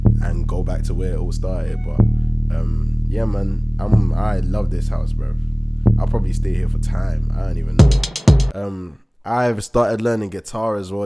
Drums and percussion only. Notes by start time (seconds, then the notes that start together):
7.79 kick, closed hi-hat, mid tom
7.91 closed hi-hat
8.04 closed hi-hat
8.16 closed hi-hat
8.28 kick, closed hi-hat, mid tom
8.40 closed hi-hat